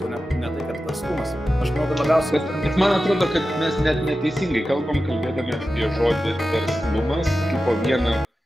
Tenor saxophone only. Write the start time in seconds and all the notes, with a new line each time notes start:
1.03 C#4
1.47 B3
1.75 C#4
2.05 D#4
2.34 C#4
2.48 D#4
2.78 F#4
3.22 G#4
3.36 A4
5.60 D4
5.67 D#4
6.10 C#4
6.39 D#4
6.67 E4
6.82 C#4
6.96 A#3
7.25 D#4
7.54 C#4
7.83 A#3
7.98 B3
8.12 C#4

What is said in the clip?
o ne, ne tai, kad verslumas. Aš manau, kad labiausiai. Bet, bet man atrodo, kad mes net neteisingai kalbam, kalbėdami apie žodį verslumas kaip po vieną